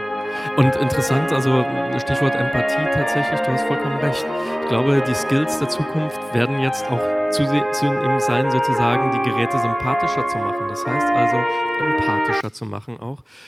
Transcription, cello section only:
0.12 0.55 G#2 soft
0.60 1.03 G#2 soft
1.09 1.51 C#2 medium
1.58 2.00 C#2 medium
2.05 2.48 C#2 medium
2.53 2.96 C#2 medium
3.01 3.44 D2 medium
3.49 3.92 D2 medium
3.97 4.40 D#2 medium
4.45 4.88 D#2 medium
4.93 5.37 D#2 medium
5.43 5.88 D#2 soft
5.93 6.39 G#2 soft
6.45 6.90 G#2 soft

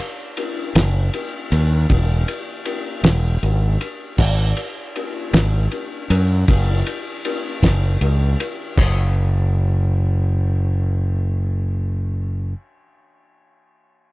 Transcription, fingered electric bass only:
0.75 1.09 F#1 medium
1.52 1.85 D#2 medium
1.90 2.23 E1 loud
3.03 3.37 E1 medium
3.43 3.76 G#1 medium
4.18 4.52 G#1 loud
5.33 5.67 G#1 medium
6.10 6.43 F#2 medium
6.48 6.81 F#1 loud
7.62 7.96 F#1 medium
8.01 8.34 C#2 medium
8.78 12.53 F#1 loud

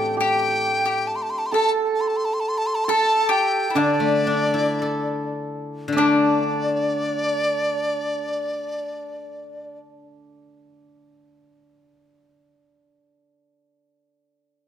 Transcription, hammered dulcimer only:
0.00 1.12 D4 medium
0.00 0.16 G4 medium
0.00 1.52 A4 medium
0.17 3.31 G4 medium
1.52 2.88 A4 medium
2.88 5.81 A4 loud
3.75 5.96 D4 medium
5.96 9.77 D4 loud

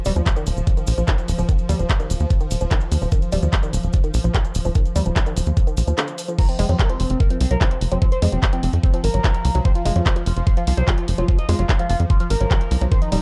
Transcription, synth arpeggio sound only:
0.06 0.13 G3 loud
0.16 0.23 F3 medium
0.37 0.46 D#3 medium
0.77 0.84 D#3 medium
0.98 1.05 F3 medium
1.08 1.18 D#3 medium
1.39 1.45 F3 medium
1.49 1.58 D#3 medium
1.69 1.76 G3 loud
1.79 1.86 F3 medium
2.00 2.09 D#3 medium
2.41 2.48 D#3 medium
2.61 2.68 F3 medium
2.71 2.81 D#3 medium
3.02 3.09 F3 medium
3.12 3.22 D#3 medium
3.32 3.39 G3 loud
3.43 3.50 F3 medium
3.63 3.73 D#3 medium
4.04 4.11 D#3 medium
4.24 4.31 F3 medium
4.34 4.44 D#3 medium
4.65 4.72 F3 medium
4.75 4.85 D#3 medium
4.96 5.03 G3 loud
5.06 5.13 F3 medium
5.26 5.36 D#3 medium
5.67 5.74 D#3 medium
5.88 5.95 F3 medium
5.98 6.05 D3 loud
6.28 6.35 F3 medium
6.39 6.48 F3 medium
6.59 6.66 G#3 loud
6.69 6.76 F#3 medium
6.90 6.99 F3 medium
7.30 7.37 F3 medium
7.51 7.58 F#3 medium
7.61 7.71 F3 medium
7.92 7.99 F#3 medium
8.02 8.11 F3 medium
8.22 8.29 G#3 loud
8.32 8.39 F#3 medium
8.53 8.62 F3 medium
8.94 9.01 F3 medium
9.14 9.21 F#3 medium
9.24 9.34 F3 medium
9.55 9.62 F#3 medium
9.65 9.75 F3 medium
9.85 9.92 G#3 loud
9.96 10.03 F#3 medium
10.16 10.26 F3 medium
10.57 10.64 F3 medium
10.77 10.84 F#3 medium
10.88 10.97 F3 medium
11.18 11.25 F#3 medium
11.28 11.38 F3 medium
11.49 11.56 G#3 loud
11.59 11.66 F#3 medium
11.79 11.89 F3 medium
12.20 12.27 F3 medium
12.41 12.48 F#3 medium
12.51 12.60 F3 medium
12.81 12.88 F#3 medium
12.92 13.01 D#3 medium
13.12 13.19 G3 loud

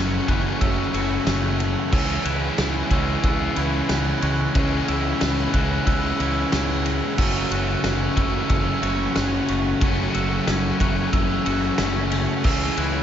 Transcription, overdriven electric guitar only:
0.00 0.26 F#2 medium
0.00 0.26 C#3 medium
0.00 0.27 F#3 medium
0.00 0.27 A3 loud
0.00 0.28 C#4 medium
0.28 1.91 F#2 medium
0.28 1.91 C#3 medium
0.28 1.91 F#3 medium
0.28 1.91 A3 medium
0.28 1.93 C#4 medium
1.92 2.93 C#3 medium
1.92 2.92 E3 loud
1.92 2.91 G#3 loud
1.92 2.90 C#4 loud
2.90 4.53 C#3 medium
2.90 4.55 E3 medium
2.90 4.53 G#3 loud
2.90 4.57 C#4 medium
4.55 5.52 C#3 loud
4.55 5.54 E3 loud
4.55 5.52 G#3 loud
4.55 5.53 C#4 loud
5.53 7.17 C#3 medium
5.53 7.18 E3 medium
5.53 7.16 G#3 medium
5.53 7.19 C#4 medium
7.17 8.17 F#2 loud
7.17 8.15 C#3 medium
7.17 8.16 F#3 loud
7.17 8.16 A3 loud
7.17 8.15 C#4 loud
8.16 9.79 F#2 medium
8.16 9.80 C#3 medium
8.16 9.79 F#3 medium
8.16 9.79 A3 medium
8.16 9.82 C#4 medium
9.81 10.78 F#2 medium
9.81 10.78 C#3 medium
9.81 10.78 F#3 loud
9.81 10.79 A3 loud
9.81 10.80 C#4 loud
10.80 12.44 F#2 medium
10.80 12.43 C#3 medium
10.80 12.43 F#3 medium
10.80 12.43 A3 medium
10.80 12.46 C#4 medium
12.44 13.03 C#3 medium
12.44 13.03 E3 loud
12.44 13.03 G#3 loud
12.44 13.03 C#4 loud

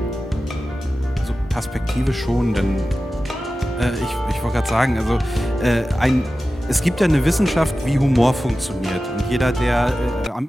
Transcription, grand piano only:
0.00 2.51 F3 medium
0.00 2.52 A#3 soft
0.00 2.53 D4 medium
0.00 2.55 D#4 soft
0.00 1.86 G4 medium
2.08 2.22 G4 medium
2.22 2.42 A#4 medium
2.43 2.61 G4 medium
2.53 5.30 F3 medium
2.53 5.31 A#3 medium
2.57 5.32 C4 medium
2.57 5.34 D4 medium
2.62 5.35 G4 medium
5.32 7.40 F3 medium
5.32 7.41 A3 soft
5.38 7.42 A#3 medium
5.38 7.43 D4 soft
5.42 6.76 G4 medium
6.77 6.96 A4 soft
6.97 7.11 C5 medium
7.12 7.31 A#4 medium
7.32 7.48 G4 medium
7.44 8.10 F3 medium
7.44 8.15 A3 medium
7.44 8.16 D4 medium
7.48 8.16 D#4 medium
7.48 8.17 G4 medium
8.11 9.84 F3 medium
8.11 9.85 A#3 medium
8.16 9.87 C4 medium
8.16 9.88 D4 medium
8.21 9.89 A4 medium
9.88 10.27 F3 soft
9.88 10.27 A#3 soft
9.88 10.27 C4 soft
9.88 10.27 D4 soft
9.93 9.99 A4 soft
9.99 10.27 A#4 soft

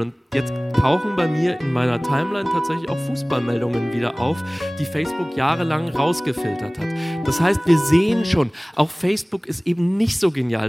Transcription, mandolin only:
0.32 0.72 C#5 medium
0.74 1.19 B4 medium
1.19 1.58 F#4 medium
1.60 2.00 G4 medium
2.04 2.43 B4 medium
2.46 2.76 B4 medium
2.88 3.27 C#5 loud
3.30 3.70 C#5 medium
3.73 4.18 G4 medium
4.17 4.57 B4 medium
4.60 5.04 C#5 medium
5.05 5.36 A#4 medium
5.52 5.95 C#5 medium
5.96 6.35 B4 medium
6.37 6.77 F#4 medium
6.81 7.21 G4 medium
7.25 7.64 B4 medium
7.69 7.98 B4 medium
8.12 8.37 C#5 medium

